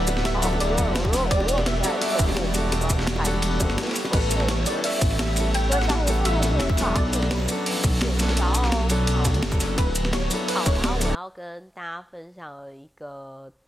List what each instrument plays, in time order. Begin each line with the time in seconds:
Already playing: detuned saw bass D1, grand piano F#3 B3 D4 E4 A4, analog synth pad A4 B4 E5 F#5, synth pluck D5
0.07 closed hi-hat, ride, high bongo, shaker
0.17 snare
0.24 synth pluck E5, snare, closed hi-hat, ride, high bongo
0.41 grand piano F#3 B3 D4 E4 A4, open hi-hat, ride, shaker
0.53 high bongo
0.60 detuned saw bass D1, synth pluck D5, closed hi-hat, ride
0.69 high bongo
0.77 grand piano F#3 B3 D4 E4 A4, kick, closed hi-hat, ride, shaker
0.87 detuned saw bass F#1
0.95 detuned saw bass E1, snare, closed hi-hat, ride, high bongo
0.97 snare
1.05 kick
1.13 analog synth pad G3 D5, snare, open hi-hat, ride, high bongo, shaker
1.31 detuned saw bass E1, synth pluck D5, kick, closed hi-hat, ride
1.40 high bongo
1.48 closed hi-hat, ride, shaker
1.58 snare, ride, high bongo
1.66 synth pluck E5, snare, closed hi-hat, ride
1.75 snare
1.81 grand piano G3 B3 D4, open hi-hat, ride, high bongo, shaker
1.85 grand piano F#4 A4
2.01 synth pluck E5, closed hi-hat, open hi-hat, high bongo
2.19 detuned saw bass E1, kick, closed hi-hat, ride, shaker
2.28 ride, high bongo
2.36 snare, closed hi-hat, ride
2.47 high bongo
2.52 grand piano G3 B3 D4, open hi-hat, ride, shaker
2.56 grand piano F#4 A4
2.72 closed hi-hat, ride, high bongo
2.81 shaker
2.90 kick, closed hi-hat, ride, high bongo, shaker
2.99 snare
3.07 snare, closed hi-hat, ride
3.16 high bongo
3.24 grand piano G3 B3 D4 F#4 A4, open hi-hat, ride, shaker
3.34 high bongo
3.42 detuned saw bass E1, closed hi-hat, ride
3.58 grand piano G3 B3 D4, kick, closed hi-hat, ride, high bongo, shaker
3.62 grand piano F#4 A4
3.70 detuned saw bass G1, snare
3.78 snare, closed hi-hat, ride, high bongo
3.82 snare, ride
3.87 snare, ride
3.91 snare, ride
3.96 open hi-hat, shaker
4.04 ride, high bongo
4.11 detuned saw bass A1, grand piano G3 B3 C#4, synth pluck B4, kick, closed hi-hat, crash, ride
4.15 grand piano E4 A4
4.31 closed hi-hat, ride, shaker
4.40 snare, ride
4.49 synth pluck C#5, snare, closed hi-hat, ride
4.63 grand piano G3 B3 C#4, synth pluck D5, open hi-hat, ride, shaker
4.68 grand piano E4 A4
4.84 synth pluck E5, closed hi-hat, open hi-hat
5.01 detuned saw bass A1, kick, closed hi-hat, ride, shaker
5.11 ride
5.19 synth pluck E5, snare, closed hi-hat, ride
5.34 grand piano G3 B3 C#4, open hi-hat, ride, shaker
5.38 grand piano E4 A4
5.54 synth pluck G5, closed hi-hat, ride
5.71 synth pluck F#5, closed hi-hat, ride, shaker
5.81 snare
5.89 snare, closed hi-hat, ride
6.06 grand piano G3 B3 C#4 E4 A4, open hi-hat, ride, shaker
6.25 detuned saw bass A1, synth pluck E5, closed hi-hat, ride
6.41 grand piano G3 B3 C#4 E4 A4, snare, closed hi-hat, ride, shaker
6.52 detuned saw bass C#2
6.60 detuned saw bass E1, synth pluck E5, snare, closed hi-hat, ride
6.69 kick
6.75 grand piano F#3 B3 E4, snare, open hi-hat, ride, shaker
6.79 grand piano D4 A4
6.96 detuned saw bass B1, synth pluck D5, kick, closed hi-hat, ride
7.13 closed hi-hat, ride, shaker
7.22 snare, ride
7.31 synth pluck B4, snare, closed hi-hat, ride
7.46 grand piano F#3 B3 C#4, open hi-hat, ride, shaker
7.50 grand piano D4 A4
7.66 closed hi-hat, open hi-hat
7.84 detuned saw bass B1, kick, closed hi-hat, ride, shaker
7.93 ride
8.01 snare, closed hi-hat, ride
8.16 grand piano F#3 B3 C#4, snare, open hi-hat, ride, shaker
8.20 grand piano D4 A4
8.28 snare, ride
8.37 closed hi-hat, ride
8.55 closed hi-hat, ride, shaker
8.63 snare
8.72 snare, closed hi-hat, ride
8.81 snare
8.88 grand piano F#3 B3 C#4 D4 A4, open hi-hat, ride, shaker
9.07 detuned saw bass B1, closed hi-hat, ride
9.25 kick, snare, closed hi-hat, ride, shaker
9.34 detuned saw bass D2, closed hi-hat
9.42 detuned saw bass F#1, snare, closed hi-hat, ride
9.50 grand piano F#3 B3 C#4 D4 A4, kick, shaker
9.60 snare, open hi-hat, ride, shaker
9.78 detuned saw bass D1, synth pluck B4, kick, closed hi-hat, ride
9.95 closed hi-hat, ride, shaker
10.04 snare, ride
10.13 synth pluck C#5, snare, closed hi-hat, ride
10.28 grand piano F#3 B3 D4, open hi-hat, ride, shaker
10.32 grand piano E4 A4
10.48 synth pluck B4, closed hi-hat, open hi-hat
10.66 detuned saw bass D1, synth pluck C#5, kick, closed hi-hat, ride, shaker
10.75 ride
10.84 synth pluck D5, snare, closed hi-hat, ride
10.99 grand piano F#3 B3 D4, open hi-hat, ride, shaker
11.03 grand piano E4 A4